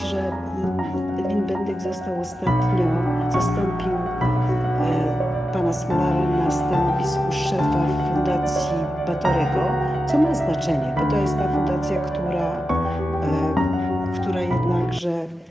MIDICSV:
0, 0, Header, 1, 2, 480
1, 0, Start_track
1, 0, Key_signature, 2, "minor"
1, 0, Tempo, 607903
1, 484, Time_signature, 6, 3, 24, 8
1, 1936, Tempo, 580833
1, 3376, Tempo, 564972
1, 10096, Tempo, 591133
1, 11536, Tempo, 632911
1, 12377, End_track
2, 0, Start_track
2, 0, Title_t, "Grand piano"
2, 0, Program_c, 0, 0
2, 0, Control_c, 0, 64, 127
2, 0, Note_on_c, 0, 41, 58
2, 0, Note_on_c, 0, 62, 49
2, 0, Note_on_c, 0, 68, 47
2, 0, Note_on_c, 0, 74, 41
2, 0, Note_on_c, 0, 80, 42
2, 0, Note_on_c, 0, 83, 49
2, 12, Note_off_c, 0, 74, 0
2, 12, Note_on_c, 0, 74, 39
2, 81, Note_off_c, 0, 80, 0
2, 127, Note_on_c, 0, 80, 39
2, 196, Note_off_c, 0, 74, 0
2, 252, Note_on_c, 0, 82, 35
2, 314, Note_off_c, 0, 80, 0
2, 367, Note_off_c, 0, 82, 0
2, 374, Note_on_c, 0, 80, 39
2, 453, Note_off_c, 0, 41, 0
2, 489, Note_off_c, 0, 80, 0
2, 497, Control_c, 0, 64, 0
2, 499, Note_off_c, 0, 62, 0
2, 500, Note_on_c, 0, 78, 43
2, 501, Note_on_c, 0, 42, 45
2, 502, Note_off_c, 0, 68, 0
2, 504, Note_off_c, 0, 83, 0
2, 622, Note_on_c, 0, 82, 52
2, 636, Control_c, 0, 64, 127
2, 688, Note_off_c, 0, 78, 0
2, 737, Note_on_c, 0, 66, 39
2, 743, Note_on_c, 0, 61, 38
2, 810, Note_off_c, 0, 82, 0
2, 861, Note_on_c, 0, 78, 42
2, 928, Note_off_c, 0, 66, 0
2, 985, Note_on_c, 0, 73, 37
2, 1050, Note_off_c, 0, 78, 0
2, 1100, Note_on_c, 0, 78, 39
2, 1125, Note_off_c, 0, 61, 0
2, 1172, Note_off_c, 0, 73, 0
2, 1224, Note_on_c, 0, 82, 42
2, 1290, Note_off_c, 0, 78, 0
2, 1339, Note_on_c, 0, 78, 41
2, 1412, Note_off_c, 0, 82, 0
2, 1463, Note_on_c, 0, 73, 37
2, 1531, Note_off_c, 0, 78, 0
2, 1587, Note_on_c, 0, 78, 40
2, 1653, Note_off_c, 0, 73, 0
2, 1704, Note_on_c, 0, 79, 32
2, 1776, Note_off_c, 0, 78, 0
2, 1821, Note_off_c, 0, 79, 0
2, 1833, Note_on_c, 0, 78, 40
2, 1913, Note_off_c, 0, 42, 0
2, 1944, Note_off_c, 0, 78, 0
2, 1944, Note_on_c, 0, 35, 65
2, 1948, Note_on_c, 0, 83, 81
2, 1954, Control_c, 0, 64, 0
2, 2055, Note_on_c, 0, 78, 56
2, 2105, Control_c, 0, 64, 127
2, 2138, Note_off_c, 0, 83, 0
2, 2189, Note_on_c, 0, 66, 55
2, 2252, Note_off_c, 0, 78, 0
2, 2313, Note_on_c, 0, 78, 59
2, 2378, Note_off_c, 0, 66, 0
2, 2435, Note_on_c, 0, 62, 48
2, 2437, Note_on_c, 0, 79, 44
2, 2500, Note_off_c, 0, 78, 0
2, 2549, Note_off_c, 0, 79, 0
2, 2564, Note_on_c, 0, 78, 56
2, 2620, Note_off_c, 0, 62, 0
2, 2643, Note_off_c, 0, 35, 0
2, 2670, Note_on_c, 0, 85, 77
2, 2672, Note_off_c, 0, 78, 0
2, 2673, Note_on_c, 0, 34, 65
2, 2676, Control_c, 0, 64, 0
2, 2785, Note_on_c, 0, 78, 54
2, 2825, Control_c, 0, 64, 127
2, 2857, Note_off_c, 0, 85, 0
2, 2908, Note_on_c, 0, 66, 51
2, 2974, Note_off_c, 0, 78, 0
2, 3045, Note_on_c, 0, 78, 54
2, 3095, Note_off_c, 0, 66, 0
2, 3160, Note_on_c, 0, 79, 45
2, 3223, Note_off_c, 0, 78, 0
2, 3265, Note_on_c, 0, 78, 57
2, 3269, Note_off_c, 0, 79, 0
2, 3362, Note_off_c, 0, 34, 0
2, 3381, Note_off_c, 0, 78, 0
2, 3390, Control_c, 0, 64, 0
2, 3390, Note_on_c, 0, 35, 62
2, 3390, Note_on_c, 0, 83, 75
2, 3516, Note_on_c, 0, 78, 53
2, 3539, Control_c, 0, 64, 127
2, 3579, Note_off_c, 0, 83, 0
2, 3626, Note_on_c, 0, 66, 57
2, 3703, Note_off_c, 0, 78, 0
2, 3757, Note_on_c, 0, 78, 57
2, 3818, Note_off_c, 0, 66, 0
2, 3874, Note_on_c, 0, 62, 52
2, 3879, Note_on_c, 0, 79, 45
2, 3943, Note_off_c, 0, 78, 0
2, 3990, Note_on_c, 0, 78, 60
2, 3991, Note_off_c, 0, 79, 0
2, 4060, Note_off_c, 0, 62, 0
2, 4110, Note_on_c, 0, 74, 57
2, 4177, Note_off_c, 0, 78, 0
2, 4233, Note_on_c, 0, 73, 50
2, 4295, Note_off_c, 0, 74, 0
2, 4345, Note_off_c, 0, 73, 0
2, 4346, Note_on_c, 0, 74, 53
2, 4471, Note_on_c, 0, 78, 55
2, 4533, Note_off_c, 0, 74, 0
2, 4586, Note_on_c, 0, 74, 52
2, 4657, Note_off_c, 0, 78, 0
2, 4700, Note_on_c, 0, 78, 54
2, 4776, Note_off_c, 0, 74, 0
2, 4793, Note_off_c, 0, 35, 0
2, 4822, Note_off_c, 0, 78, 0
2, 4827, Note_on_c, 0, 81, 77
2, 4829, Note_on_c, 0, 38, 66
2, 4834, Control_c, 0, 64, 0
2, 4945, Note_on_c, 0, 78, 58
2, 4978, Control_c, 0, 64, 127
2, 5019, Note_off_c, 0, 81, 0
2, 5065, Note_on_c, 0, 66, 52
2, 5137, Note_off_c, 0, 78, 0
2, 5193, Note_on_c, 0, 78, 57
2, 5256, Note_off_c, 0, 66, 0
2, 5302, Note_on_c, 0, 62, 51
2, 5304, Note_on_c, 0, 79, 48
2, 5378, Note_off_c, 0, 78, 0
2, 5421, Note_off_c, 0, 79, 0
2, 5422, Note_on_c, 0, 78, 59
2, 5492, Note_off_c, 0, 62, 0
2, 5522, Note_off_c, 0, 38, 0
2, 5531, Note_on_c, 0, 81, 81
2, 5533, Note_on_c, 0, 37, 63
2, 5540, Note_off_c, 0, 78, 0
2, 5553, Control_c, 0, 64, 0
2, 5660, Note_on_c, 0, 79, 64
2, 5708, Control_c, 0, 64, 127
2, 5728, Note_off_c, 0, 81, 0
2, 5785, Note_on_c, 0, 67, 55
2, 5855, Note_off_c, 0, 79, 0
2, 5899, Note_on_c, 0, 79, 59
2, 5979, Note_off_c, 0, 67, 0
2, 6024, Note_on_c, 0, 81, 51
2, 6095, Note_off_c, 0, 79, 0
2, 6145, Note_off_c, 0, 81, 0
2, 6146, Note_on_c, 0, 79, 60
2, 6239, Note_off_c, 0, 37, 0
2, 6256, Note_on_c, 0, 38, 65
2, 6258, Note_on_c, 0, 81, 82
2, 6265, Note_off_c, 0, 79, 0
2, 6278, Control_c, 0, 64, 0
2, 6369, Note_on_c, 0, 78, 56
2, 6429, Control_c, 0, 64, 127
2, 6449, Note_off_c, 0, 81, 0
2, 6497, Note_on_c, 0, 66, 53
2, 6563, Note_off_c, 0, 78, 0
2, 6605, Note_on_c, 0, 78, 61
2, 6688, Note_off_c, 0, 66, 0
2, 6734, Note_on_c, 0, 79, 48
2, 6735, Note_on_c, 0, 62, 53
2, 6803, Note_off_c, 0, 78, 0
2, 6847, Note_on_c, 0, 78, 64
2, 6856, Note_off_c, 0, 79, 0
2, 6928, Note_off_c, 0, 62, 0
2, 6972, Note_on_c, 0, 74, 61
2, 7045, Note_off_c, 0, 78, 0
2, 7085, Note_on_c, 0, 73, 52
2, 7166, Note_off_c, 0, 74, 0
2, 7196, Note_on_c, 0, 74, 57
2, 7210, Note_off_c, 0, 73, 0
2, 7318, Note_on_c, 0, 78, 57
2, 7394, Note_off_c, 0, 74, 0
2, 7438, Note_on_c, 0, 74, 59
2, 7513, Note_off_c, 0, 78, 0
2, 7565, Note_on_c, 0, 78, 59
2, 7631, Note_off_c, 0, 74, 0
2, 7646, Note_off_c, 0, 38, 0
2, 7670, Note_on_c, 0, 82, 85
2, 7674, Note_on_c, 0, 37, 73
2, 7683, Note_off_c, 0, 78, 0
2, 7700, Control_c, 0, 64, 0
2, 7795, Note_on_c, 0, 78, 60
2, 7813, Control_c, 0, 64, 127
2, 7866, Note_off_c, 0, 82, 0
2, 7923, Note_on_c, 0, 66, 63
2, 7988, Note_off_c, 0, 78, 0
2, 8030, Note_on_c, 0, 78, 59
2, 8113, Note_off_c, 0, 66, 0
2, 8138, Note_on_c, 0, 79, 49
2, 8227, Note_off_c, 0, 78, 0
2, 8261, Note_on_c, 0, 78, 64
2, 8270, Note_off_c, 0, 79, 0
2, 8388, Note_on_c, 0, 76, 62
2, 8463, Note_off_c, 0, 78, 0
2, 8513, Note_on_c, 0, 74, 55
2, 8587, Note_off_c, 0, 76, 0
2, 8638, Note_off_c, 0, 74, 0
2, 8646, Note_on_c, 0, 76, 61
2, 8769, Note_on_c, 0, 78, 58
2, 8837, Note_off_c, 0, 76, 0
2, 8890, Note_on_c, 0, 76, 60
2, 8958, Note_off_c, 0, 78, 0
2, 9005, Note_on_c, 0, 78, 57
2, 9079, Note_off_c, 0, 76, 0
2, 9085, Note_off_c, 0, 37, 0
2, 9125, Note_off_c, 0, 78, 0
2, 9128, Note_on_c, 0, 38, 67
2, 9132, Note_on_c, 0, 83, 73
2, 9139, Control_c, 0, 64, 0
2, 9249, Note_on_c, 0, 78, 61
2, 9299, Control_c, 0, 64, 127
2, 9321, Note_off_c, 0, 83, 0
2, 9372, Note_on_c, 0, 66, 55
2, 9440, Note_off_c, 0, 78, 0
2, 9484, Note_on_c, 0, 78, 65
2, 9563, Note_off_c, 0, 66, 0
2, 9610, Note_on_c, 0, 62, 51
2, 9611, Note_on_c, 0, 79, 46
2, 9680, Note_off_c, 0, 78, 0
2, 9732, Note_off_c, 0, 79, 0
2, 9732, Note_on_c, 0, 78, 59
2, 9805, Note_off_c, 0, 62, 0
2, 9856, Note_on_c, 0, 74, 58
2, 9928, Note_off_c, 0, 78, 0
2, 9975, Note_on_c, 0, 73, 49
2, 10052, Note_off_c, 0, 74, 0
2, 10099, Note_off_c, 0, 73, 0
2, 10107, Note_on_c, 0, 74, 56
2, 10222, Note_on_c, 0, 78, 55
2, 10293, Note_off_c, 0, 74, 0
2, 10341, Note_on_c, 0, 74, 57
2, 10409, Note_off_c, 0, 78, 0
2, 10452, Note_on_c, 0, 78, 54
2, 10527, Note_off_c, 0, 74, 0
2, 10542, Note_off_c, 0, 38, 0
2, 10571, Note_off_c, 0, 78, 0
2, 10575, Note_on_c, 0, 85, 75
2, 10576, Note_on_c, 0, 40, 65
2, 10586, Control_c, 0, 64, 0
2, 10701, Note_on_c, 0, 79, 58
2, 10726, Control_c, 0, 64, 127
2, 10763, Note_off_c, 0, 85, 0
2, 10815, Note_on_c, 0, 67, 53
2, 10887, Note_off_c, 0, 79, 0
2, 10934, Note_on_c, 0, 79, 57
2, 11004, Note_off_c, 0, 67, 0
2, 11038, Note_on_c, 0, 61, 42
2, 11040, Note_on_c, 0, 81, 36
2, 11125, Note_off_c, 0, 79, 0
2, 11166, Note_off_c, 0, 81, 0
2, 11169, Note_on_c, 0, 79, 51
2, 11238, Note_off_c, 0, 61, 0
2, 11273, Note_off_c, 0, 40, 0
2, 11282, Note_on_c, 0, 42, 59
2, 11284, Note_on_c, 0, 82, 67
2, 11292, Note_off_c, 0, 79, 0
2, 11310, Control_c, 0, 64, 0
2, 11418, Note_on_c, 0, 78, 54
2, 11441, Control_c, 0, 64, 127
2, 11486, Note_off_c, 0, 82, 0
2, 11548, Note_on_c, 0, 66, 49
2, 11611, Note_off_c, 0, 78, 0
2, 11659, Note_on_c, 0, 78, 48
2, 11732, Note_off_c, 0, 66, 0
2, 11773, Note_on_c, 0, 79, 43
2, 11847, Note_off_c, 0, 78, 0
2, 11893, Note_off_c, 0, 79, 0
2, 11904, Note_on_c, 0, 78, 43
2, 11988, Note_off_c, 0, 42, 0
2, 12011, Note_on_c, 0, 35, 52
2, 12013, Note_on_c, 0, 83, 61
2, 12020, Note_off_c, 0, 78, 0
2, 12030, Control_c, 0, 64, 0
2, 12139, Note_on_c, 0, 78, 45
2, 12193, Control_c, 0, 64, 127
2, 12209, Note_off_c, 0, 83, 0
2, 12246, Note_on_c, 0, 66, 44
2, 12333, Note_off_c, 0, 78, 0
2, 12377, Note_off_c, 0, 35, 0
2, 12377, Note_off_c, 0, 66, 0
2, 12377, End_track
0, 0, End_of_file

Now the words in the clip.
że mm, Edwin Bendyk został ostatnio, zastąpił e, pana Smolara na stanowisku szefa Fundacji Batorego, co ma znaczenie, bo to jest ta fundacja, która, e, która jednakże